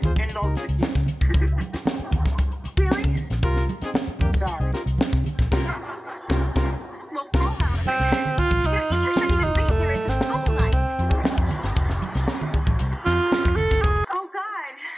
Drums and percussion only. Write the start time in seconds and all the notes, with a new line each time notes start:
0.02 kick, closed hi-hat, low conga
0.16 kick, closed hi-hat, high conga
0.29 closed hi-hat
0.43 closed hi-hat
0.55 snare, closed hi-hat, muted conga
0.69 closed hi-hat
0.81 snare, muted conga, high conga
0.95 kick, snare
1.06 closed hi-hat, muted conga, low conga
1.21 kick, closed hi-hat
1.34 kick, closed hi-hat, muted conga
1.47 closed hi-hat
1.60 closed hi-hat, muted conga, high conga
1.74 snare, closed hi-hat
1.85 snare, muted conga, high conga
2.00 closed hi-hat
2.11 kick, closed hi-hat, muted conga, low conga
2.25 kick, snare, closed hi-hat, high conga
2.38 kick, closed hi-hat, muted conga
2.52 closed hi-hat
2.64 closed hi-hat, muted conga
2.77 kick, closed hi-hat
2.90 snare, high conga
3.04 kick, closed hi-hat
3.15 closed hi-hat, muted conga, low conga
3.30 snare, closed hi-hat
3.43 kick, closed hi-hat, muted conga
3.56 snare
3.69 closed hi-hat, high conga
3.82 snare, closed hi-hat
3.94 snare, muted conga, high conga
4.08 closed hi-hat
4.19 kick, closed hi-hat, muted conga, low conga
4.33 kick, closed hi-hat, high conga
4.46 closed hi-hat, muted conga
4.61 closed hi-hat
4.73 snare, closed hi-hat, muted conga
4.87 closed hi-hat
4.98 snare, muted conga, high conga
5.13 kick, snare
5.24 closed hi-hat, muted conga, low conga
5.39 kick, snare, closed hi-hat
5.52 kick, snare, crash
6.30 kick, snare
6.56 kick, snare
7.34 kick, snare, crash
7.59 kick, crash, muted conga
7.73 snare, closed hi-hat
7.86 closed hi-hat, high conga
8.00 snare, closed hi-hat
8.12 snare, muted conga, high conga
8.25 closed hi-hat, low conga
8.37 kick, closed hi-hat, muted conga, low conga
8.51 kick, closed hi-hat, high conga
8.64 closed hi-hat, muted conga
8.90 snare, closed hi-hat, muted conga
9.03 closed hi-hat
9.16 snare, muted conga, high conga
9.29 kick, snare, closed hi-hat
9.41 closed hi-hat, low conga
9.55 kick, snare, closed hi-hat
9.69 kick, closed hi-hat, muted conga
9.81 closed hi-hat
9.95 closed hi-hat, muted conga, high conga
10.08 snare, closed hi-hat
10.20 snare, high conga
10.33 closed hi-hat, low conga
10.46 kick, closed hi-hat, low conga
10.59 kick, snare, closed hi-hat, high conga
10.72 kick, closed hi-hat, muted conga
10.99 closed hi-hat
11.11 kick, closed hi-hat
11.24 snare, muted conga, high conga
11.38 kick, closed hi-hat
11.49 closed hi-hat, muted conga, low conga
11.63 snare, closed hi-hat
11.76 kick, closed hi-hat
11.89 snare, closed hi-hat
12.02 closed hi-hat, muted conga, high conga
12.15 snare, closed hi-hat
12.27 snare, muted conga, high conga
12.40 closed hi-hat, low conga
12.53 kick, closed hi-hat, muted conga, low conga
12.66 kick, closed hi-hat, high conga
12.79 closed hi-hat, muted conga
12.92 closed hi-hat
13.06 snare, closed hi-hat, muted conga
13.18 closed hi-hat
13.32 snare, high conga
13.45 kick, snare, closed hi-hat
13.57 closed hi-hat, muted conga, low conga
13.71 kick, snare, closed hi-hat
13.84 kick, closed hi-hat, muted conga
13.96 closed hi-hat